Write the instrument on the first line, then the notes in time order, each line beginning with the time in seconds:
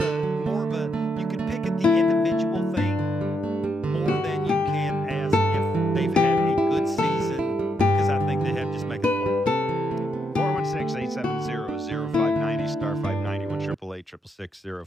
nylon-string guitar
0.00 D3 D4 F#4 A4
0.23 F#3
0.46 A3
0.70 F#3
0.93 A3
1.16 F#3
1.39 A3
1.64 F#3
1.84 A3 E4
2.08 F#3
2.32 A3
2.55 F#3
2.77 G2 D4
2.99 D3
3.21 G3
3.44 A3
3.64 G3
3.84 D3
4.06 G3 F#4
4.27 D3
4.47 G3 G4
4.68 D3
4.89 G3
5.10 D3
5.32 G2 A4
5.54 G3
5.75 E3
5.95 F#3
6.16 E3 G4
6.37 G3
6.58 E4
6.77 G3
6.98 E3 A4
7.20 G3
7.39 E4
7.59 G3
7.79 G2 G4
7.99 G3
8.20 D3
8.41 E3
8.61 D3
8.82 G3
9.04 D4 B4
9.26 G3
9.46 C3 A4
9.69 E3
9.91 A3
10.13 B3
10.35 D3 G4
10.58 D3
10.80 A3
11.02 B3
11.24 D3 F#4
11.45 A3
11.68 D4
11.91 D3
12.14 A3 E4
12.36 D3
12.59 D4
12.81 D3
13.04 G2 D4
13.27 G3
13.50 D3
13.71 E3